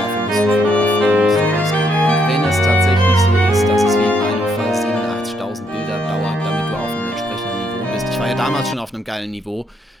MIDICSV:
0, 0, Header, 1, 6, 480
1, 0, Start_track
1, 0, Tempo, 358852
1, 392, Time_signature, 3, 2, 24, 8
1, 11688, End_track
2, 0, Start_track
2, 0, Title_t, "Violin"
2, 0, Program_c, 0, 40
2, 0, Note_on_c, 0, 77, 86
2, 397, Note_off_c, 0, 77, 0
2, 405, Note_on_c, 0, 75, 109
2, 633, Note_off_c, 0, 75, 0
2, 647, Note_on_c, 0, 72, 95
2, 873, Note_off_c, 0, 72, 0
2, 896, Note_on_c, 0, 74, 113
2, 1365, Note_on_c, 0, 72, 94
2, 1385, Note_off_c, 0, 74, 0
2, 1831, Note_on_c, 0, 75, 110
2, 1851, Note_off_c, 0, 72, 0
2, 2067, Note_off_c, 0, 75, 0
2, 2086, Note_on_c, 0, 77, 99
2, 2322, Note_on_c, 0, 79, 111
2, 2342, Note_off_c, 0, 77, 0
2, 2536, Note_off_c, 0, 79, 0
2, 2544, Note_on_c, 0, 80, 109
2, 2801, Note_on_c, 0, 79, 91
2, 2821, Note_off_c, 0, 80, 0
2, 3269, Note_off_c, 0, 79, 0
2, 3279, Note_on_c, 0, 78, 109
2, 3973, Note_off_c, 0, 78, 0
2, 3995, Note_on_c, 0, 84, 104
2, 4242, Note_on_c, 0, 82, 92
2, 4262, Note_off_c, 0, 84, 0
2, 4462, Note_off_c, 0, 82, 0
2, 4470, Note_on_c, 0, 78, 105
2, 4698, Note_off_c, 0, 78, 0
2, 4723, Note_on_c, 0, 80, 90
2, 5174, Note_on_c, 0, 77, 102
2, 5194, Note_off_c, 0, 80, 0
2, 5674, Note_on_c, 0, 75, 70
2, 5694, Note_off_c, 0, 77, 0
2, 5799, Note_on_c, 0, 74, 78
2, 5819, Note_off_c, 0, 75, 0
2, 5884, Note_off_c, 0, 74, 0
2, 5892, Note_on_c, 0, 72, 86
2, 6135, Note_off_c, 0, 72, 0
2, 6144, Note_on_c, 0, 75, 83
2, 6640, Note_on_c, 0, 74, 66
2, 6660, Note_off_c, 0, 75, 0
2, 6734, Note_on_c, 0, 75, 57
2, 6754, Note_off_c, 0, 74, 0
2, 6821, Note_on_c, 0, 74, 59
2, 6841, Note_off_c, 0, 75, 0
2, 7117, Note_off_c, 0, 74, 0
2, 7606, Note_on_c, 0, 75, 78
2, 8275, Note_off_c, 0, 75, 0
2, 8337, Note_on_c, 0, 82, 80
2, 8430, Note_off_c, 0, 82, 0
2, 8571, Note_on_c, 0, 79, 77
2, 9036, Note_off_c, 0, 79, 0
2, 9060, Note_on_c, 0, 77, 74
2, 9529, Note_on_c, 0, 74, 88
2, 9549, Note_off_c, 0, 77, 0
2, 10473, Note_off_c, 0, 74, 0
2, 10481, Note_on_c, 0, 75, 81
2, 11182, Note_off_c, 0, 75, 0
2, 11202, Note_on_c, 0, 84, 87
2, 11431, Note_on_c, 0, 82, 87
2, 11451, Note_off_c, 0, 84, 0
2, 11688, Note_off_c, 0, 82, 0
2, 11688, End_track
3, 0, Start_track
3, 0, Title_t, "Cor anglais"
3, 0, Program_c, 1, 69
3, 0, Note_on_c, 1, 65, 85
3, 382, Note_off_c, 1, 65, 0
3, 389, Note_on_c, 1, 63, 98
3, 497, Note_off_c, 1, 63, 0
3, 632, Note_on_c, 1, 60, 91
3, 853, Note_off_c, 1, 60, 0
3, 861, Note_on_c, 1, 62, 82
3, 1334, Note_off_c, 1, 62, 0
3, 1347, Note_on_c, 1, 60, 100
3, 1822, Note_on_c, 1, 63, 89
3, 1842, Note_off_c, 1, 60, 0
3, 2034, Note_off_c, 1, 63, 0
3, 2042, Note_on_c, 1, 65, 87
3, 2154, Note_off_c, 1, 65, 0
3, 2292, Note_on_c, 1, 67, 90
3, 2522, Note_off_c, 1, 67, 0
3, 2530, Note_on_c, 1, 68, 82
3, 2761, Note_off_c, 1, 68, 0
3, 2769, Note_on_c, 1, 67, 88
3, 3271, Note_on_c, 1, 66, 90
3, 3291, Note_off_c, 1, 67, 0
3, 3986, Note_on_c, 1, 72, 88
3, 4006, Note_off_c, 1, 66, 0
3, 4210, Note_on_c, 1, 70, 84
3, 4230, Note_off_c, 1, 72, 0
3, 4453, Note_off_c, 1, 70, 0
3, 4462, Note_on_c, 1, 66, 85
3, 4670, Note_on_c, 1, 68, 79
3, 4690, Note_off_c, 1, 66, 0
3, 5170, Note_on_c, 1, 65, 84
3, 5190, Note_off_c, 1, 68, 0
3, 5644, Note_on_c, 1, 63, 72
3, 5664, Note_off_c, 1, 65, 0
3, 5761, Note_off_c, 1, 63, 0
3, 5769, Note_on_c, 1, 62, 66
3, 5826, Note_off_c, 1, 62, 0
3, 5881, Note_on_c, 1, 60, 68
3, 6120, Note_off_c, 1, 60, 0
3, 6128, Note_on_c, 1, 63, 75
3, 6632, Note_on_c, 1, 62, 60
3, 6652, Note_off_c, 1, 63, 0
3, 7117, Note_off_c, 1, 62, 0
3, 7605, Note_on_c, 1, 67, 56
3, 8512, Note_off_c, 1, 67, 0
3, 8566, Note_on_c, 1, 67, 58
3, 9027, Note_on_c, 1, 65, 53
3, 9047, Note_off_c, 1, 67, 0
3, 9512, Note_off_c, 1, 65, 0
3, 9523, Note_on_c, 1, 65, 61
3, 10485, Note_on_c, 1, 63, 60
3, 10505, Note_off_c, 1, 65, 0
3, 11688, Note_off_c, 1, 63, 0
3, 11688, End_track
4, 0, Start_track
4, 0, Title_t, "Harpsichord"
4, 0, Program_c, 2, 6
4, 0, Note_on_c, 2, 46, 66
4, 0, Note_on_c, 2, 58, 65
4, 0, Note_on_c, 2, 62, 63
4, 341, Note_off_c, 2, 46, 0
4, 354, Note_on_c, 2, 56, 67
4, 366, Note_off_c, 2, 58, 0
4, 369, Note_on_c, 2, 60, 61
4, 373, Note_off_c, 2, 62, 0
4, 406, Note_on_c, 2, 44, 68
4, 1294, Note_off_c, 2, 56, 0
4, 1305, Note_off_c, 2, 60, 0
4, 1310, Note_on_c, 2, 56, 61
4, 1321, Note_on_c, 2, 60, 64
4, 1778, Note_off_c, 2, 44, 0
4, 1780, Note_on_c, 2, 58, 66
4, 1791, Note_off_c, 2, 56, 0
4, 1793, Note_on_c, 2, 63, 66
4, 1797, Note_off_c, 2, 60, 0
4, 1826, Note_on_c, 2, 51, 66
4, 2716, Note_off_c, 2, 58, 0
4, 2732, Note_on_c, 2, 58, 63
4, 2735, Note_off_c, 2, 63, 0
4, 2752, Note_on_c, 2, 63, 60
4, 3187, Note_off_c, 2, 58, 0
4, 3203, Note_on_c, 2, 58, 61
4, 3206, Note_off_c, 2, 51, 0
4, 3215, Note_on_c, 2, 61, 58
4, 3230, Note_off_c, 2, 63, 0
4, 3247, Note_on_c, 2, 42, 68
4, 4624, Note_off_c, 2, 58, 0
4, 4630, Note_off_c, 2, 61, 0
4, 4636, Note_off_c, 2, 42, 0
4, 4641, Note_on_c, 2, 56, 55
4, 4656, Note_on_c, 2, 60, 60
4, 4689, Note_on_c, 2, 44, 63
4, 6072, Note_off_c, 2, 56, 0
4, 6080, Note_off_c, 2, 60, 0
4, 6087, Note_off_c, 2, 44, 0
4, 6100, Note_on_c, 2, 58, 53
4, 6112, Note_on_c, 2, 65, 50
4, 6132, Note_on_c, 2, 46, 53
4, 6565, Note_off_c, 2, 58, 0
4, 6581, Note_on_c, 2, 58, 43
4, 6585, Note_off_c, 2, 65, 0
4, 6601, Note_on_c, 2, 65, 46
4, 7300, Note_off_c, 2, 46, 0
4, 7547, Note_off_c, 2, 58, 0
4, 7557, Note_off_c, 2, 65, 0
4, 7585, Note_on_c, 2, 51, 54
4, 8070, Note_on_c, 2, 58, 43
4, 8078, Note_on_c, 2, 63, 44
4, 8421, Note_off_c, 2, 58, 0
4, 8426, Note_off_c, 2, 63, 0
4, 8561, Note_on_c, 2, 58, 49
4, 8565, Note_on_c, 2, 63, 54
4, 8907, Note_off_c, 2, 58, 0
4, 8909, Note_off_c, 2, 63, 0
4, 8981, Note_off_c, 2, 51, 0
4, 9039, Note_on_c, 2, 46, 50
4, 9525, Note_on_c, 2, 58, 42
4, 9535, Note_on_c, 2, 62, 45
4, 9538, Note_on_c, 2, 65, 47
4, 9867, Note_off_c, 2, 58, 0
4, 9874, Note_off_c, 2, 62, 0
4, 9876, Note_off_c, 2, 65, 0
4, 9994, Note_on_c, 2, 58, 49
4, 9998, Note_on_c, 2, 62, 49
4, 10002, Note_on_c, 2, 65, 54
4, 10340, Note_off_c, 2, 58, 0
4, 10342, Note_off_c, 2, 62, 0
4, 10345, Note_off_c, 2, 65, 0
4, 10421, Note_off_c, 2, 46, 0
4, 10479, Note_on_c, 2, 48, 55
4, 10975, Note_on_c, 2, 60, 44
4, 10980, Note_on_c, 2, 63, 47
4, 11312, Note_off_c, 2, 60, 0
4, 11315, Note_off_c, 2, 63, 0
4, 11448, Note_on_c, 2, 60, 52
4, 11457, Note_on_c, 2, 63, 55
4, 11688, Note_off_c, 2, 48, 0
4, 11688, Note_off_c, 2, 60, 0
4, 11688, Note_off_c, 2, 63, 0
4, 11688, End_track
5, 0, Start_track
5, 0, Title_t, "Trombone"
5, 0, Program_c, 3, 57
5, 0, Note_on_c, 3, 58, 69
5, 396, Note_on_c, 3, 60, 72
5, 416, Note_off_c, 3, 58, 0
5, 873, Note_on_c, 3, 65, 67
5, 894, Note_off_c, 3, 60, 0
5, 1352, Note_on_c, 3, 63, 75
5, 1372, Note_off_c, 3, 65, 0
5, 1826, Note_off_c, 3, 63, 0
5, 1836, Note_on_c, 3, 58, 72
5, 2732, Note_off_c, 3, 58, 0
5, 2795, Note_on_c, 3, 58, 72
5, 3257, Note_off_c, 3, 58, 0
5, 3264, Note_on_c, 3, 58, 74
5, 4200, Note_off_c, 3, 58, 0
5, 4215, Note_on_c, 3, 58, 75
5, 4685, Note_off_c, 3, 58, 0
5, 4699, Note_on_c, 3, 60, 73
5, 5606, Note_off_c, 3, 60, 0
5, 5657, Note_on_c, 3, 60, 63
5, 6130, Note_on_c, 3, 58, 60
5, 6150, Note_off_c, 3, 60, 0
5, 6619, Note_off_c, 3, 58, 0
5, 6627, Note_on_c, 3, 58, 61
5, 7342, Note_off_c, 3, 58, 0
5, 7587, Note_on_c, 3, 58, 57
5, 8503, Note_off_c, 3, 58, 0
5, 8550, Note_on_c, 3, 58, 59
5, 9026, Note_off_c, 3, 58, 0
5, 9038, Note_on_c, 3, 58, 56
5, 9505, Note_off_c, 3, 58, 0
5, 9513, Note_on_c, 3, 58, 59
5, 10460, Note_on_c, 3, 55, 65
5, 10480, Note_off_c, 3, 58, 0
5, 11688, Note_off_c, 3, 55, 0
5, 11688, End_track
6, 0, Start_track
6, 0, Title_t, "Cello"
6, 0, Program_c, 4, 42
6, 0, Note_on_c, 4, 46, 77
6, 386, Note_off_c, 4, 46, 0
6, 394, Note_on_c, 4, 44, 78
6, 1797, Note_off_c, 4, 44, 0
6, 1824, Note_on_c, 4, 51, 79
6, 3261, Note_on_c, 4, 42, 80
6, 3281, Note_off_c, 4, 51, 0
6, 4685, Note_off_c, 4, 42, 0
6, 4693, Note_on_c, 4, 44, 76
6, 6090, Note_off_c, 4, 44, 0
6, 6144, Note_on_c, 4, 46, 64
6, 7335, Note_off_c, 4, 46, 0
6, 7594, Note_on_c, 4, 51, 62
6, 9040, Note_on_c, 4, 46, 58
6, 9060, Note_off_c, 4, 51, 0
6, 10472, Note_on_c, 4, 48, 68
6, 10492, Note_off_c, 4, 46, 0
6, 11688, Note_off_c, 4, 48, 0
6, 11688, End_track
0, 0, End_of_file